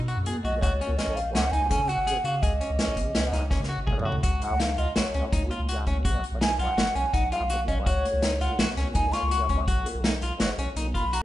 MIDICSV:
0, 0, Header, 1, 5, 480
1, 0, Start_track
1, 0, Tempo, 362319
1, 821, Time_signature, 5, 2, 24, 8
1, 14860, End_track
2, 0, Start_track
2, 0, Title_t, "Flute"
2, 0, Program_c, 0, 73
2, 586, Note_on_c, 0, 75, 86
2, 817, Note_on_c, 0, 73, 78
2, 837, Note_off_c, 0, 75, 0
2, 1290, Note_on_c, 0, 75, 83
2, 1310, Note_off_c, 0, 73, 0
2, 1533, Note_on_c, 0, 77, 81
2, 1553, Note_off_c, 0, 75, 0
2, 1767, Note_off_c, 0, 77, 0
2, 1775, Note_on_c, 0, 78, 84
2, 2007, Note_on_c, 0, 80, 95
2, 2027, Note_off_c, 0, 78, 0
2, 2248, Note_off_c, 0, 80, 0
2, 2255, Note_on_c, 0, 80, 93
2, 2493, Note_on_c, 0, 78, 88
2, 2513, Note_off_c, 0, 80, 0
2, 2974, Note_on_c, 0, 77, 89
2, 2994, Note_off_c, 0, 78, 0
2, 3209, Note_on_c, 0, 75, 82
2, 3228, Note_off_c, 0, 77, 0
2, 5133, Note_off_c, 0, 75, 0
2, 5861, Note_on_c, 0, 78, 94
2, 6096, Note_on_c, 0, 77, 86
2, 6116, Note_off_c, 0, 78, 0
2, 6345, Note_on_c, 0, 75, 78
2, 6365, Note_off_c, 0, 77, 0
2, 6571, Note_off_c, 0, 75, 0
2, 6579, Note_on_c, 0, 73, 70
2, 7249, Note_off_c, 0, 73, 0
2, 8503, Note_on_c, 0, 80, 97
2, 8726, Note_off_c, 0, 80, 0
2, 8744, Note_on_c, 0, 78, 90
2, 9213, Note_on_c, 0, 80, 88
2, 9233, Note_off_c, 0, 78, 0
2, 9453, Note_on_c, 0, 78, 93
2, 9473, Note_off_c, 0, 80, 0
2, 9690, Note_off_c, 0, 78, 0
2, 9698, Note_on_c, 0, 77, 87
2, 10147, Note_off_c, 0, 77, 0
2, 10171, Note_on_c, 0, 75, 84
2, 10251, Note_off_c, 0, 75, 0
2, 10419, Note_on_c, 0, 73, 82
2, 11140, Note_on_c, 0, 78, 72
2, 11159, Note_off_c, 0, 73, 0
2, 11382, Note_off_c, 0, 78, 0
2, 11845, Note_on_c, 0, 80, 84
2, 12091, Note_on_c, 0, 85, 95
2, 12111, Note_off_c, 0, 80, 0
2, 12819, Note_off_c, 0, 85, 0
2, 14516, Note_on_c, 0, 83, 90
2, 14765, Note_on_c, 0, 82, 83
2, 14784, Note_off_c, 0, 83, 0
2, 14860, Note_off_c, 0, 82, 0
2, 14860, End_track
3, 0, Start_track
3, 0, Title_t, "Clean electric guitar"
3, 0, Program_c, 1, 27
3, 109, Note_on_c, 1, 66, 63
3, 231, Note_off_c, 1, 66, 0
3, 353, Note_on_c, 1, 68, 73
3, 474, Note_off_c, 1, 68, 0
3, 592, Note_on_c, 1, 66, 69
3, 713, Note_off_c, 1, 66, 0
3, 838, Note_on_c, 1, 66, 78
3, 957, Note_off_c, 1, 66, 0
3, 1075, Note_on_c, 1, 61, 69
3, 1195, Note_off_c, 1, 61, 0
3, 1310, Note_on_c, 1, 61, 69
3, 1555, Note_off_c, 1, 61, 0
3, 1787, Note_on_c, 1, 61, 68
3, 1909, Note_off_c, 1, 61, 0
3, 2025, Note_on_c, 1, 63, 64
3, 2147, Note_off_c, 1, 63, 0
3, 2271, Note_on_c, 1, 61, 75
3, 2392, Note_off_c, 1, 61, 0
3, 2508, Note_on_c, 1, 66, 68
3, 2630, Note_off_c, 1, 66, 0
3, 2744, Note_on_c, 1, 68, 73
3, 2866, Note_off_c, 1, 68, 0
3, 2983, Note_on_c, 1, 66, 73
3, 3106, Note_off_c, 1, 66, 0
3, 3214, Note_on_c, 1, 68, 76
3, 3339, Note_off_c, 1, 68, 0
3, 3454, Note_on_c, 1, 61, 69
3, 3579, Note_off_c, 1, 61, 0
3, 3698, Note_on_c, 1, 61, 67
3, 3946, Note_off_c, 1, 61, 0
3, 4170, Note_on_c, 1, 61, 70
3, 4296, Note_off_c, 1, 61, 0
3, 4413, Note_on_c, 1, 63, 66
3, 4538, Note_off_c, 1, 63, 0
3, 4644, Note_on_c, 1, 61, 67
3, 4772, Note_off_c, 1, 61, 0
3, 4886, Note_on_c, 1, 66, 65
3, 5013, Note_off_c, 1, 66, 0
3, 5124, Note_on_c, 1, 68, 69
3, 5251, Note_off_c, 1, 68, 0
3, 5369, Note_on_c, 1, 66, 68
3, 5495, Note_off_c, 1, 66, 0
3, 5605, Note_on_c, 1, 66, 72
3, 5856, Note_off_c, 1, 66, 0
3, 6087, Note_on_c, 1, 63, 69
3, 6214, Note_off_c, 1, 63, 0
3, 6335, Note_on_c, 1, 65, 67
3, 6460, Note_off_c, 1, 65, 0
3, 6575, Note_on_c, 1, 66, 69
3, 6700, Note_off_c, 1, 66, 0
3, 6817, Note_on_c, 1, 61, 68
3, 6941, Note_off_c, 1, 61, 0
3, 7053, Note_on_c, 1, 63, 73
3, 7179, Note_off_c, 1, 63, 0
3, 7297, Note_on_c, 1, 65, 62
3, 7422, Note_off_c, 1, 65, 0
3, 7537, Note_on_c, 1, 66, 71
3, 7662, Note_off_c, 1, 66, 0
3, 7780, Note_on_c, 1, 61, 74
3, 7904, Note_off_c, 1, 61, 0
3, 8013, Note_on_c, 1, 66, 76
3, 8263, Note_off_c, 1, 66, 0
3, 8493, Note_on_c, 1, 63, 71
3, 8619, Note_off_c, 1, 63, 0
3, 8735, Note_on_c, 1, 65, 67
3, 8861, Note_off_c, 1, 65, 0
3, 8975, Note_on_c, 1, 66, 69
3, 9101, Note_off_c, 1, 66, 0
3, 9212, Note_on_c, 1, 61, 70
3, 9339, Note_off_c, 1, 61, 0
3, 9451, Note_on_c, 1, 63, 73
3, 9578, Note_off_c, 1, 63, 0
3, 9698, Note_on_c, 1, 65, 69
3, 9823, Note_off_c, 1, 65, 0
3, 9936, Note_on_c, 1, 66, 75
3, 10062, Note_off_c, 1, 66, 0
3, 10176, Note_on_c, 1, 61, 77
3, 10302, Note_off_c, 1, 61, 0
3, 10418, Note_on_c, 1, 66, 76
3, 10667, Note_off_c, 1, 66, 0
3, 10910, Note_on_c, 1, 63, 74
3, 11032, Note_off_c, 1, 63, 0
3, 11145, Note_on_c, 1, 65, 69
3, 11269, Note_off_c, 1, 65, 0
3, 11388, Note_on_c, 1, 66, 77
3, 11511, Note_off_c, 1, 66, 0
3, 11622, Note_on_c, 1, 61, 70
3, 11747, Note_off_c, 1, 61, 0
3, 11864, Note_on_c, 1, 63, 75
3, 11988, Note_off_c, 1, 63, 0
3, 12103, Note_on_c, 1, 65, 71
3, 12228, Note_off_c, 1, 65, 0
3, 12339, Note_on_c, 1, 66, 72
3, 12465, Note_off_c, 1, 66, 0
3, 12584, Note_on_c, 1, 61, 70
3, 12709, Note_off_c, 1, 61, 0
3, 12820, Note_on_c, 1, 66, 78
3, 13069, Note_off_c, 1, 66, 0
3, 13300, Note_on_c, 1, 63, 70
3, 13426, Note_off_c, 1, 63, 0
3, 13550, Note_on_c, 1, 65, 67
3, 13673, Note_off_c, 1, 65, 0
3, 13782, Note_on_c, 1, 66, 68
3, 13907, Note_off_c, 1, 66, 0
3, 14027, Note_on_c, 1, 61, 69
3, 14151, Note_off_c, 1, 61, 0
3, 14265, Note_on_c, 1, 63, 74
3, 14389, Note_off_c, 1, 63, 0
3, 14498, Note_on_c, 1, 65, 67
3, 14624, Note_off_c, 1, 65, 0
3, 14746, Note_on_c, 1, 66, 76
3, 14860, Note_off_c, 1, 66, 0
3, 14860, End_track
4, 0, Start_track
4, 0, Title_t, "Analog synth bass"
4, 0, Program_c, 2, 38
4, 0, Note_on_c, 2, 47, 82
4, 209, Note_off_c, 2, 47, 0
4, 223, Note_on_c, 2, 42, 78
4, 448, Note_off_c, 2, 42, 0
4, 583, Note_on_c, 2, 35, 85
4, 808, Note_off_c, 2, 35, 0
4, 829, Note_on_c, 2, 37, 100
4, 1051, Note_off_c, 2, 37, 0
4, 1176, Note_on_c, 2, 37, 83
4, 1291, Note_off_c, 2, 37, 0
4, 1422, Note_on_c, 2, 34, 91
4, 1767, Note_on_c, 2, 37, 101
4, 1787, Note_off_c, 2, 34, 0
4, 1999, Note_off_c, 2, 37, 0
4, 2010, Note_on_c, 2, 37, 86
4, 2354, Note_off_c, 2, 37, 0
4, 2375, Note_on_c, 2, 49, 80
4, 2603, Note_off_c, 2, 49, 0
4, 2616, Note_on_c, 2, 32, 81
4, 2844, Note_off_c, 2, 32, 0
4, 2970, Note_on_c, 2, 49, 85
4, 3200, Note_off_c, 2, 49, 0
4, 3218, Note_on_c, 2, 37, 105
4, 3444, Note_off_c, 2, 37, 0
4, 3579, Note_on_c, 2, 37, 81
4, 3692, Note_off_c, 2, 37, 0
4, 3811, Note_on_c, 2, 34, 91
4, 4170, Note_on_c, 2, 37, 94
4, 4190, Note_off_c, 2, 34, 0
4, 4395, Note_off_c, 2, 37, 0
4, 4403, Note_on_c, 2, 37, 85
4, 4749, Note_off_c, 2, 37, 0
4, 4767, Note_on_c, 2, 49, 79
4, 4999, Note_off_c, 2, 49, 0
4, 5004, Note_on_c, 2, 32, 76
4, 5237, Note_off_c, 2, 32, 0
4, 5363, Note_on_c, 2, 49, 85
4, 5597, Note_off_c, 2, 49, 0
4, 5612, Note_on_c, 2, 37, 97
4, 5841, Note_off_c, 2, 37, 0
4, 5967, Note_on_c, 2, 37, 83
4, 6312, Note_off_c, 2, 37, 0
4, 6337, Note_on_c, 2, 37, 91
4, 6451, Note_off_c, 2, 37, 0
4, 6579, Note_on_c, 2, 34, 87
4, 6692, Note_off_c, 2, 34, 0
4, 6815, Note_on_c, 2, 37, 89
4, 6930, Note_off_c, 2, 37, 0
4, 7054, Note_on_c, 2, 37, 94
4, 7283, Note_off_c, 2, 37, 0
4, 7410, Note_on_c, 2, 37, 81
4, 7754, Note_off_c, 2, 37, 0
4, 7774, Note_on_c, 2, 37, 91
4, 8004, Note_off_c, 2, 37, 0
4, 8013, Note_on_c, 2, 35, 103
4, 8243, Note_off_c, 2, 35, 0
4, 8369, Note_on_c, 2, 35, 79
4, 8714, Note_off_c, 2, 35, 0
4, 8728, Note_on_c, 2, 35, 94
4, 8848, Note_off_c, 2, 35, 0
4, 8964, Note_on_c, 2, 32, 89
4, 9085, Note_off_c, 2, 32, 0
4, 9211, Note_on_c, 2, 35, 94
4, 9329, Note_off_c, 2, 35, 0
4, 9452, Note_on_c, 2, 35, 92
4, 9683, Note_off_c, 2, 35, 0
4, 9809, Note_on_c, 2, 35, 83
4, 10155, Note_off_c, 2, 35, 0
4, 10178, Note_on_c, 2, 35, 97
4, 10407, Note_off_c, 2, 35, 0
4, 10417, Note_on_c, 2, 37, 100
4, 10646, Note_off_c, 2, 37, 0
4, 10774, Note_on_c, 2, 37, 81
4, 11118, Note_off_c, 2, 37, 0
4, 11136, Note_on_c, 2, 37, 96
4, 11253, Note_off_c, 2, 37, 0
4, 11377, Note_on_c, 2, 34, 89
4, 11494, Note_off_c, 2, 34, 0
4, 11618, Note_on_c, 2, 37, 96
4, 11735, Note_off_c, 2, 37, 0
4, 11856, Note_on_c, 2, 37, 96
4, 12087, Note_off_c, 2, 37, 0
4, 12225, Note_on_c, 2, 37, 80
4, 12565, Note_off_c, 2, 37, 0
4, 12581, Note_on_c, 2, 37, 96
4, 12809, Note_off_c, 2, 37, 0
4, 12817, Note_on_c, 2, 35, 104
4, 13047, Note_off_c, 2, 35, 0
4, 13182, Note_on_c, 2, 35, 78
4, 13523, Note_off_c, 2, 35, 0
4, 13546, Note_on_c, 2, 35, 94
4, 13659, Note_off_c, 2, 35, 0
4, 13782, Note_on_c, 2, 32, 91
4, 13897, Note_off_c, 2, 32, 0
4, 14018, Note_on_c, 2, 35, 95
4, 14135, Note_off_c, 2, 35, 0
4, 14255, Note_on_c, 2, 35, 90
4, 14486, Note_off_c, 2, 35, 0
4, 14619, Note_on_c, 2, 35, 84
4, 14860, Note_off_c, 2, 35, 0
4, 14860, End_track
5, 0, Start_track
5, 0, Title_t, "Drums"
5, 106, Note_on_c, 9, 42, 50
5, 238, Note_off_c, 9, 42, 0
5, 343, Note_on_c, 9, 42, 73
5, 476, Note_off_c, 9, 42, 0
5, 592, Note_on_c, 9, 42, 48
5, 725, Note_off_c, 9, 42, 0
5, 828, Note_on_c, 9, 36, 97
5, 832, Note_on_c, 9, 42, 73
5, 961, Note_off_c, 9, 36, 0
5, 964, Note_off_c, 9, 42, 0
5, 1075, Note_on_c, 9, 42, 55
5, 1207, Note_off_c, 9, 42, 0
5, 1306, Note_on_c, 9, 38, 94
5, 1306, Note_on_c, 9, 42, 65
5, 1438, Note_off_c, 9, 38, 0
5, 1438, Note_off_c, 9, 42, 0
5, 1546, Note_on_c, 9, 42, 60
5, 1679, Note_off_c, 9, 42, 0
5, 1789, Note_on_c, 9, 38, 94
5, 1789, Note_on_c, 9, 42, 71
5, 1921, Note_off_c, 9, 38, 0
5, 1921, Note_off_c, 9, 42, 0
5, 2027, Note_on_c, 9, 42, 52
5, 2160, Note_off_c, 9, 42, 0
5, 2261, Note_on_c, 9, 42, 78
5, 2262, Note_on_c, 9, 36, 96
5, 2393, Note_off_c, 9, 42, 0
5, 2395, Note_off_c, 9, 36, 0
5, 2502, Note_on_c, 9, 42, 55
5, 2635, Note_off_c, 9, 42, 0
5, 2745, Note_on_c, 9, 42, 75
5, 2878, Note_off_c, 9, 42, 0
5, 2975, Note_on_c, 9, 42, 53
5, 3108, Note_off_c, 9, 42, 0
5, 3217, Note_on_c, 9, 36, 101
5, 3218, Note_on_c, 9, 42, 71
5, 3349, Note_off_c, 9, 36, 0
5, 3350, Note_off_c, 9, 42, 0
5, 3457, Note_on_c, 9, 42, 60
5, 3590, Note_off_c, 9, 42, 0
5, 3693, Note_on_c, 9, 38, 93
5, 3693, Note_on_c, 9, 42, 69
5, 3826, Note_off_c, 9, 38, 0
5, 3826, Note_off_c, 9, 42, 0
5, 3933, Note_on_c, 9, 36, 65
5, 3933, Note_on_c, 9, 42, 58
5, 4065, Note_off_c, 9, 36, 0
5, 4065, Note_off_c, 9, 42, 0
5, 4170, Note_on_c, 9, 38, 92
5, 4170, Note_on_c, 9, 42, 71
5, 4302, Note_off_c, 9, 38, 0
5, 4302, Note_off_c, 9, 42, 0
5, 4415, Note_on_c, 9, 38, 28
5, 4415, Note_on_c, 9, 42, 49
5, 4548, Note_off_c, 9, 38, 0
5, 4548, Note_off_c, 9, 42, 0
5, 4641, Note_on_c, 9, 38, 52
5, 4649, Note_on_c, 9, 36, 91
5, 4773, Note_off_c, 9, 38, 0
5, 4781, Note_off_c, 9, 36, 0
5, 4813, Note_on_c, 9, 38, 51
5, 4945, Note_off_c, 9, 38, 0
5, 5131, Note_on_c, 9, 47, 64
5, 5132, Note_on_c, 9, 36, 94
5, 5264, Note_off_c, 9, 47, 0
5, 5265, Note_off_c, 9, 36, 0
5, 5291, Note_on_c, 9, 45, 80
5, 5423, Note_off_c, 9, 45, 0
5, 5460, Note_on_c, 9, 43, 73
5, 5592, Note_off_c, 9, 43, 0
5, 5607, Note_on_c, 9, 42, 78
5, 5613, Note_on_c, 9, 36, 94
5, 5740, Note_off_c, 9, 42, 0
5, 5745, Note_off_c, 9, 36, 0
5, 5850, Note_on_c, 9, 42, 61
5, 5982, Note_off_c, 9, 42, 0
5, 6091, Note_on_c, 9, 38, 96
5, 6091, Note_on_c, 9, 42, 76
5, 6223, Note_off_c, 9, 38, 0
5, 6223, Note_off_c, 9, 42, 0
5, 6332, Note_on_c, 9, 42, 57
5, 6465, Note_off_c, 9, 42, 0
5, 6567, Note_on_c, 9, 38, 103
5, 6567, Note_on_c, 9, 42, 78
5, 6700, Note_off_c, 9, 38, 0
5, 6700, Note_off_c, 9, 42, 0
5, 6811, Note_on_c, 9, 42, 52
5, 6943, Note_off_c, 9, 42, 0
5, 7056, Note_on_c, 9, 36, 96
5, 7056, Note_on_c, 9, 38, 30
5, 7056, Note_on_c, 9, 42, 74
5, 7188, Note_off_c, 9, 36, 0
5, 7188, Note_off_c, 9, 38, 0
5, 7188, Note_off_c, 9, 42, 0
5, 7296, Note_on_c, 9, 42, 52
5, 7429, Note_off_c, 9, 42, 0
5, 7531, Note_on_c, 9, 42, 75
5, 7664, Note_off_c, 9, 42, 0
5, 7770, Note_on_c, 9, 42, 51
5, 7774, Note_on_c, 9, 36, 67
5, 7903, Note_off_c, 9, 42, 0
5, 7907, Note_off_c, 9, 36, 0
5, 8013, Note_on_c, 9, 42, 73
5, 8015, Note_on_c, 9, 36, 96
5, 8145, Note_off_c, 9, 42, 0
5, 8147, Note_off_c, 9, 36, 0
5, 8263, Note_on_c, 9, 42, 58
5, 8395, Note_off_c, 9, 42, 0
5, 8496, Note_on_c, 9, 38, 90
5, 8496, Note_on_c, 9, 42, 66
5, 8629, Note_off_c, 9, 38, 0
5, 8629, Note_off_c, 9, 42, 0
5, 8735, Note_on_c, 9, 42, 55
5, 8868, Note_off_c, 9, 42, 0
5, 8981, Note_on_c, 9, 38, 103
5, 8981, Note_on_c, 9, 42, 72
5, 9114, Note_off_c, 9, 38, 0
5, 9114, Note_off_c, 9, 42, 0
5, 9217, Note_on_c, 9, 42, 51
5, 9349, Note_off_c, 9, 42, 0
5, 9454, Note_on_c, 9, 36, 100
5, 9455, Note_on_c, 9, 42, 77
5, 9587, Note_off_c, 9, 36, 0
5, 9587, Note_off_c, 9, 42, 0
5, 9696, Note_on_c, 9, 42, 55
5, 9828, Note_off_c, 9, 42, 0
5, 9931, Note_on_c, 9, 42, 79
5, 10063, Note_off_c, 9, 42, 0
5, 10176, Note_on_c, 9, 36, 70
5, 10176, Note_on_c, 9, 42, 57
5, 10308, Note_off_c, 9, 36, 0
5, 10308, Note_off_c, 9, 42, 0
5, 10418, Note_on_c, 9, 36, 105
5, 10421, Note_on_c, 9, 42, 79
5, 10550, Note_off_c, 9, 36, 0
5, 10553, Note_off_c, 9, 42, 0
5, 10668, Note_on_c, 9, 42, 64
5, 10801, Note_off_c, 9, 42, 0
5, 10895, Note_on_c, 9, 38, 96
5, 10895, Note_on_c, 9, 42, 73
5, 11028, Note_off_c, 9, 38, 0
5, 11028, Note_off_c, 9, 42, 0
5, 11142, Note_on_c, 9, 42, 57
5, 11275, Note_off_c, 9, 42, 0
5, 11377, Note_on_c, 9, 38, 99
5, 11377, Note_on_c, 9, 42, 75
5, 11509, Note_off_c, 9, 38, 0
5, 11509, Note_off_c, 9, 42, 0
5, 11620, Note_on_c, 9, 38, 29
5, 11620, Note_on_c, 9, 42, 52
5, 11753, Note_off_c, 9, 38, 0
5, 11753, Note_off_c, 9, 42, 0
5, 11854, Note_on_c, 9, 42, 76
5, 11858, Note_on_c, 9, 36, 97
5, 11986, Note_off_c, 9, 42, 0
5, 11990, Note_off_c, 9, 36, 0
5, 12096, Note_on_c, 9, 38, 30
5, 12096, Note_on_c, 9, 42, 51
5, 12229, Note_off_c, 9, 38, 0
5, 12229, Note_off_c, 9, 42, 0
5, 12336, Note_on_c, 9, 42, 77
5, 12469, Note_off_c, 9, 42, 0
5, 12573, Note_on_c, 9, 42, 50
5, 12578, Note_on_c, 9, 36, 69
5, 12705, Note_off_c, 9, 42, 0
5, 12711, Note_off_c, 9, 36, 0
5, 12819, Note_on_c, 9, 42, 73
5, 12820, Note_on_c, 9, 36, 95
5, 12952, Note_off_c, 9, 42, 0
5, 12953, Note_off_c, 9, 36, 0
5, 13062, Note_on_c, 9, 42, 58
5, 13194, Note_off_c, 9, 42, 0
5, 13302, Note_on_c, 9, 38, 96
5, 13302, Note_on_c, 9, 42, 75
5, 13434, Note_off_c, 9, 38, 0
5, 13434, Note_off_c, 9, 42, 0
5, 13539, Note_on_c, 9, 42, 60
5, 13671, Note_off_c, 9, 42, 0
5, 13775, Note_on_c, 9, 38, 94
5, 13775, Note_on_c, 9, 42, 76
5, 13908, Note_off_c, 9, 38, 0
5, 13908, Note_off_c, 9, 42, 0
5, 14021, Note_on_c, 9, 42, 56
5, 14154, Note_off_c, 9, 42, 0
5, 14260, Note_on_c, 9, 42, 84
5, 14392, Note_off_c, 9, 42, 0
5, 14503, Note_on_c, 9, 36, 69
5, 14504, Note_on_c, 9, 42, 57
5, 14635, Note_off_c, 9, 36, 0
5, 14636, Note_off_c, 9, 42, 0
5, 14746, Note_on_c, 9, 42, 82
5, 14860, Note_off_c, 9, 42, 0
5, 14860, End_track
0, 0, End_of_file